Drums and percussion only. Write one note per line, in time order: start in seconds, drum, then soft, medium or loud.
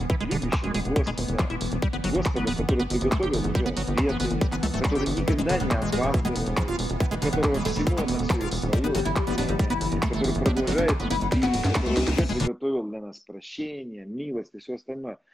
0.10 kick loud
0.10 closed hi-hat medium
0.20 closed hi-hat medium
0.31 open hi-hat loud
0.42 closed hi-hat soft
0.53 kick loud
0.53 clap loud
0.53 closed hi-hat medium
0.64 closed hi-hat medium
0.74 open hi-hat loud
0.85 closed hi-hat medium
0.96 kick loud
0.96 closed hi-hat medium
1.07 clap soft
1.07 closed hi-hat medium
1.18 open hi-hat loud
1.28 closed hi-hat medium
1.39 kick loud
1.39 clap loud
1.39 closed hi-hat medium
1.50 closed hi-hat medium
1.61 open hi-hat loud
1.72 closed hi-hat medium
1.82 kick loud
1.82 closed hi-hat medium
1.93 closed hi-hat medium
2.04 open hi-hat loud
2.15 closed hi-hat medium
2.26 kick loud
2.26 clap loud
2.26 closed hi-hat medium
2.36 closed hi-hat medium
2.47 open hi-hat loud
2.58 closed hi-hat soft
2.69 kick loud
2.69 closed hi-hat medium
2.79 closed hi-hat medium
2.90 open hi-hat loud
3.01 closed hi-hat medium
3.12 kick loud
3.12 clap loud
3.12 closed hi-hat medium
3.23 closed hi-hat medium
3.33 open hi-hat loud
3.44 closed hi-hat soft
3.55 kick loud
3.55 closed hi-hat medium
3.66 closed hi-hat soft
3.77 open hi-hat loud
3.87 closed hi-hat medium
3.98 kick loud
3.98 clap loud
3.98 closed hi-hat medium
4.09 closed hi-hat soft
4.20 open hi-hat loud
4.31 closed hi-hat soft
4.41 kick loud
4.41 closed hi-hat medium
4.52 clap soft
4.52 closed hi-hat medium
4.63 open hi-hat loud
4.74 closed hi-hat soft
4.85 kick loud
4.85 clap loud
4.85 closed hi-hat medium
4.95 closed hi-hat medium
5.06 open hi-hat medium
5.17 closed hi-hat soft
5.28 kick loud
5.28 closed hi-hat medium
5.38 closed hi-hat medium
5.49 open hi-hat loud
5.60 closed hi-hat soft
5.71 kick loud
5.71 clap loud
5.71 closed hi-hat medium
5.82 closed hi-hat soft
5.92 open hi-hat medium
6.03 closed hi-hat soft
6.14 kick loud
6.14 closed hi-hat medium
6.25 closed hi-hat soft
6.36 open hi-hat loud
6.46 closed hi-hat medium
6.57 kick loud
6.57 clap loud
6.57 closed hi-hat medium
6.68 closed hi-hat medium
6.79 open hi-hat medium
6.90 closed hi-hat soft
7.00 kick loud
7.00 closed hi-hat medium
7.11 closed hi-hat medium
7.22 open hi-hat loud
7.33 closed hi-hat medium
7.44 kick loud
7.44 clap loud
7.44 closed hi-hat medium
7.54 closed hi-hat medium
7.65 open hi-hat medium
7.76 closed hi-hat medium
7.87 kick loud
7.87 closed hi-hat medium
7.97 clap soft
7.97 closed hi-hat medium
8.08 open hi-hat loud
8.19 closed hi-hat medium
8.30 kick loud
8.30 clap loud
8.30 closed hi-hat medium
8.41 closed hi-hat medium
8.51 open hi-hat medium
8.62 closed hi-hat medium
8.73 kick loud
8.73 closed hi-hat medium
8.84 closed hi-hat medium
8.95 open hi-hat loud
9.05 closed hi-hat medium
9.16 kick loud
9.16 clap loud
9.16 closed hi-hat medium
9.27 closed hi-hat medium
9.38 open hi-hat medium
9.49 closed hi-hat medium
9.59 kick loud
9.59 closed hi-hat medium
9.70 closed hi-hat medium
9.81 open hi-hat loud
9.92 closed hi-hat medium
10.03 kick loud
10.03 clap loud
10.03 closed hi-hat medium
10.13 closed hi-hat medium
10.24 open hi-hat medium
10.35 closed hi-hat medium
10.46 kick loud
10.46 closed hi-hat medium
10.57 closed hi-hat medium
10.67 open hi-hat loud
10.78 closed hi-hat medium
10.89 kick loud
10.89 clap loud
10.89 closed hi-hat medium
11.00 closed hi-hat medium
11.10 open hi-hat medium
11.21 closed hi-hat medium
11.32 kick loud
11.32 snare medium
11.32 closed hi-hat medium
11.43 snare medium
11.43 closed hi-hat medium
11.54 open hi-hat loud
11.64 snare medium
11.64 closed hi-hat medium
11.75 kick loud
11.75 snare medium
11.75 clap loud
11.75 closed hi-hat medium
11.86 closed hi-hat medium
11.97 snare loud
11.97 open hi-hat medium
12.08 snare medium
12.08 closed hi-hat medium
12.18 kick loud
12.18 closed hi-hat medium
12.18 crash loud
12.29 closed hi-hat soft
12.40 open hi-hat loud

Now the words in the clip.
любящего Господа, Господа, который приготовил уже ответы, который никогда не опаздывает, у которого всего на все есть свое время, который продолжает любить, который уже приготовил для нас прощение, милость и все остальное.